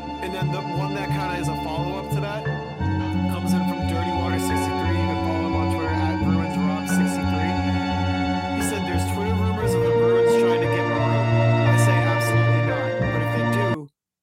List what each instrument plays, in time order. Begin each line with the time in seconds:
Already playing: cello section D2, clarinet D4, viola section D4, violin section F5 A5, felt piano G5 G6
0.07 analog synth bass D4
0.41 analog synth bass D3
0.76 analog synth bass D3
1.09 analog synth bass D3
1.44 analog synth bass D3
1.77 analog synth bass D3
2.11 analog synth bass D3
2.45 analog synth bass D3, felt piano A6
2.79 double bass section F#1, cello section F#2, analog synth bass F#2, viola section C#4, clarinet D#4, violin section C#5 F#5 A5
3.13 analog synth bass F#3, clarinet C#4
3.48 analog synth bass F#3, violin section D7
3.82 analog synth bass F#2
4.16 analog synth bass F#2, clarinet F#4
4.50 analog synth bass F#2, felt piano G#6
4.84 analog synth bass F#2, clarinet E4
5.19 analog synth bass F#2
5.52 analog synth bass F#2
5.87 analog synth bass F#2, clarinet D#4
6.21 double bass section F#1, analog synth bass F#2, cello section F#2, viola section C#4, clarinet C#4, violin section F#5 A5
6.55 analog synth bass F#3
6.89 analog synth bass F#3, felt piano F#6
7.23 analog synth bass F#2
7.57 analog synth bass F#2
7.80 violin section C#7
7.91 analog synth bass F#2
8.25 analog synth bass F#2
8.60 analog synth bass F#2, felt piano G#6
8.93 analog synth bass F#2
9.28 analog synth bass F#2
9.61 double bass section A#1, cello section A#2, analog synth bass A#2, viola section D4, clarinet A#4, violin section F5 A#5
9.96 analog synth bass A#3
10.30 analog synth bass A#3
10.64 analog synth bass A#2, clarinet D5
10.98 analog synth bass A#2, clarinet E5
11.32 analog synth bass A#2
11.66 analog synth bass A#2, clarinet D5
12.00 analog synth bass A#2
12.34 analog synth bass A#2
12.69 analog synth bass A#2, clarinet C5
13.02 double bass section A#1, analog synth bass A#2, cello section A#2, viola section D4, clarinet D5, violin section F5 A#5, felt piano A#6
13.37 analog synth bass A#3
13.71 analog synth bass A#3